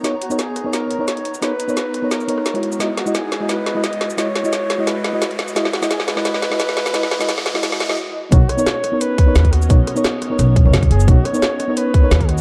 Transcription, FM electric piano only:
\new Staff \with { instrumentName = "FM electric piano" } { \time 4/4 \key b \major \tempo 4 = 174 <b dis' ais' cis''>16 r8 <b dis' ais' cis''>16 r8. <b dis' ais' cis''>4 <b dis' ais' cis''>16 r4 | <b dis' ais' cis''>16 r8 <b dis' ais' cis''>16 r8. <b dis' ais' cis''>8. <b dis' ais' cis''>8. <gis e' fis' cis''>8. | <gis e' fis' dis''>16 r8 <gis e' fis' dis''>16 r8. <gis e' fis' dis''>4 <gis e' fis' dis''>16 r4 | <gis e' fis' dis''>16 r8 <gis e' fis' dis''>16 r8. <gis e' fis' dis''>4 <gis e' fis' dis''>16 r4 |
<gis e' fis' dis''>16 r8 <gis e' fis' dis''>16 r8. <gis e' fis' dis''>4 <gis e' fis' dis''>16 r4 | <gis e' fis' dis''>16 r8 <gis e' fis' dis''>16 r8. <gis e' fis' dis''>4 <gis e' fis' dis''>16 r4 | <b dis' ais' cis''>16 r8 <b dis' ais' cis''>16 r8. <b dis' ais' cis''>4 <b dis' ais' cis''>16 r4 | <b dis' ais' cis''>16 r8 <b dis' ais' cis''>16 r8. <b dis' ais' cis''>4 <b dis' ais' cis''>16 r4 |
<b dis' ais' cis''>16 r8 <b dis' ais' cis''>16 r8. <b dis' ais' cis''>4 <b dis' ais' cis''>16 r4 | }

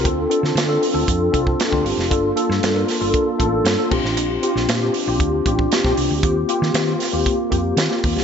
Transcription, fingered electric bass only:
\new Staff \with { instrumentName = "Fingered electric bass" } { \clef bass \time 4/4 \key bes \major \tempo 4 = 116 d,8 r16 d16 d8 r16 d,16 f,8 c,8 r16 d,16 g,,16 f,,16 | g,,8 r16 g,16 g,8 r16 g,,16 r8 a,,8 g,16 r16 bes,,16 a,,16 | bes,,8 r16 bes,,16 bes,8 r16 bes,,16 d,8 a,,8 r16 bes,,16 c,16 d,16 | ees,8 r16 ees16 ees8 r16 ees,16 r8 f,8 ees16 r16 ees,16 c,16 | }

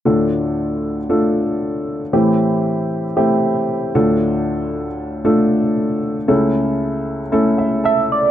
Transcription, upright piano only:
<<
  \new Staff \with { instrumentName = "Upright piano" } { \time 4/4 \key d \minor \tempo 4 = 116 << { r1 | r1 | r1 | r2 r8 e''8 a''4 | } \\ { <a d' f' a'>4.~ <a d' f' a'>16 r16 <a d' f' a'>4.~ <a d' f' a'>16 r16 | <a c' e' g'>4.~ <a c' e' g'>16 r16 <a c' e' g'>4. <a d' f' a'>8~ | <a d' f' a'>4~ <a d' f' a'>16 r8. <a d' f' a'>4.~ <a d' f' a'>16 r16 | <a cis' e' a'>4.~ <a cis' e' a'>16 r16 <a cis' e' a'>4.~ <a cis' e' a'>16 r16 | } >> }
  \new Staff \with { instrumentName = "Upright piano" } { \clef bass \time 4/4 \key d \minor <d, a,>1 | <a, e>2.~ <a, e>8 <d, a,>8~ | <d, a,>2.~ <d, a,>8 r8 | <cis, cis>1 | }
>>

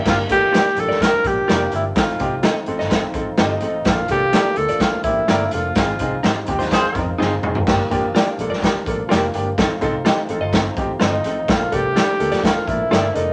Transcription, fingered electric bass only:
\new Staff \with { instrumentName = "Fingered electric bass" } { \clef bass \time 4/4 \key g \minor \tempo 4 = 126 g,,8 a,,8. r16 bes,,16 a,,16 r8 bes,,8 f,,8 g,,8 | a,,8 c,8. r16 a,,16 g,,16 r8 a,,8 g,,8 a,,8 | bes,,8 c,8. r16 d,16 a,,16 r8 bes,,8 g,,8 f,,8 | aes,,8 c,8 aes,8 ees,8 r8 f,8 g,,8 f,,8 |
g,,8 a,,8. r16 bes,,16 a,,16 r8 bes,,8 f,,8 g,,8 | a,,8 c,8. r16 a,,16 g,,8. a,,8 g,,8 a,,8 | bes,,8 c,8. r16 d,16 a,,16 r8 bes,,8 g,,8 f,,8 | }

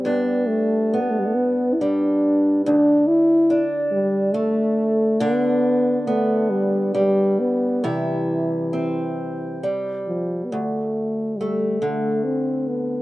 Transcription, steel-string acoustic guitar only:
\new Staff \with { instrumentName = "Steel-string acoustic guitar" } { \clef bass \time 6/8 \key g \mixolydian \tempo 4. = 46 <g, d'>4 b4 g4 | d,4 d'4 a4 | <d d'>4 b4 g4 | <c e'>4 c'4 g4 |
d,4 a8 d4. | }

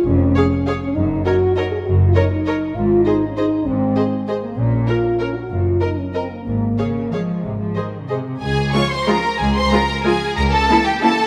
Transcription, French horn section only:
\new Staff \with { instrumentName = "French horn section" } { \time 3/4 \key des \major \tempo 4 = 192 des'2 r8 des'8 | ees'4 ges'4 ees'8 aes'8 | ges'8. f'16 ees'8 ees'4. | f'4 ees'8. des'16 ees'4 |
c'2 r8 bes8 | des'4 f'4 des'8 ges'8 | f'4 ees'8 des'8 c'8 bes8 | bes2 aes4~ |
aes2 r4 | r4 <f des'>4 <f des'>4 | r4 <f des'>4 <f des'>4 | r4 <fes des'>4 <fes des'>4 | }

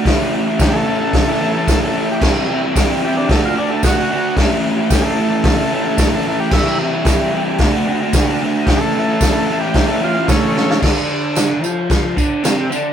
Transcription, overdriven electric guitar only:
\new Staff \with { instrumentName = "Overdriven electric guitar" } { \time 4/4 \key a \mixolydian \tempo 4 = 112 <a, e a cis' e'>8 <e a cis' e'>16 <a cis' e'>16 <a, e a cis' e'>8 <e a cis' e'>16 <a cis' e'>8 <a cis' e'>16 <e a cis' e'>16 <a cis' e'>16 <a, e a cis' e'>16 <a cis' e'>16 <e a cis' e'>8 | <c e g c' e'>8 <e g c' e'>16 <g c' e'>16 <c e g c' e'>8 <e g c' e'>16 <g c' e'>16 <d a d' fis'>16 <a d' fis'>16 <d a d' fis'>16 <a d' fis'>16 <d a d' fis'>16 <a d' fis'>16 <d a d' fis'>8 | <a, e a cis' e'>8 <e a cis' e'>16 <a cis' e'>16 <a, e a cis' e'>8 <e a cis' e'>16 <a cis' e'>8 <a cis' e'>16 <e a cis' e'>16 <a cis' e'>16 <a, e a cis' e'>16 <a cis' e'>16 <e a cis' e'>8 | <c e g c' e'>8 <e g c' e'>16 <g c' e'>16 <c e g c' e'>8 <e g c' e'>16 <g c' e'>16 <d a d' fis'>16 <a d' fis'>16 <d a d' fis'>16 <a d' fis'>16 <d a d' fis'>16 <a d' fis'>16 <d a d' fis'>8 |
<a, e a cis' e'>8 <e a cis' e'>16 <a cis' e'>16 <a, e a cis' e'>8 <e a cis' e'>16 <a cis' e'>8 <a cis' e'>16 <e a cis' e'>16 <a cis' e'>16 <a, e a cis' e'>16 <a cis' e'>16 <e a cis' e'>8 | \key c \lydian <d d'>4. <f f'>4 <d d'>8 <c c'>8 <d d'>8 | }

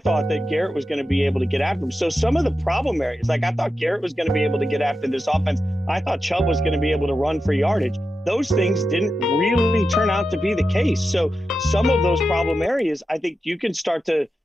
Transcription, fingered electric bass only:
\new Staff \with { instrumentName = "Fingered electric bass" } { \clef bass \time 12/8 \key aes \mixolydian \tempo 4. = 57 aes,4. ges,4. ees,4. bes,4. | aes,4. ges,4. ees,4. g,4. | aes,4. f,4. ges,4. ees,4. | }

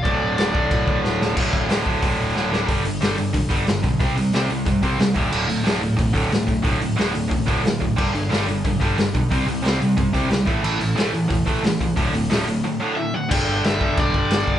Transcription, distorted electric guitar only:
\new Staff \with { instrumentName = "Distorted electric guitar" } { \clef bass \time 4/4 \key c \lydian \tempo 4 = 181 <d, a, d>4. <d, a, d>2~ <d, a, d>8 | <d, a, d>4 <d, a, d>8 <d, a, d>8 <d, a, d>4 <d, a, d>8 <d, a, d>8 | \key g \lydian <g, d g>8 <g, d>8 <g, d g>8 <g, d>8 <g, d>8 <g, d g>8 <g, d>8 <g, d>8 | <c g c'>8 <c g>8 <c g c'>8 <c g>8 <c g>8 <c g c'>8 <c g>8 <d, a, d>8 |
<d, a, d>8 <d, a,>8 <d, a, d>8 <d, a,>8 <d, a,>8 <d, a, d>8 <d, a,>8 <d, a,>8 | <d, a, d>8 <d, a,>8 <d, a, d>8 <d, a,>8 <d, a,>8 <d, a, d>8 <d, a,>8 <d, a,>8 | <g, d g>8 <g, d>8 <g, d g>8 <g, d>8 <g, d>8 <g, d g>8 <g, d>8 <g, d>8 | <c g c'>8 <c g>8 <c g c'>8 <c g>8 <c g>8 <c g c'>8 <c g>8 <a, e a>8 |
<a, e a>8 <a, e>8 <a, e a>8 <a, e>8 <a, e>8 <a, e a>8 <a, e>8 <a, e>8 | <d, a, d>8 <d, a,>8 <d, a, d>8 <d, a,>8 <d, a,>8 <d, a, d>8 <d, a,>8 <d, a,>8 | \key g \major <g, d g>4. <g, d g>2~ <g, d g>8 | }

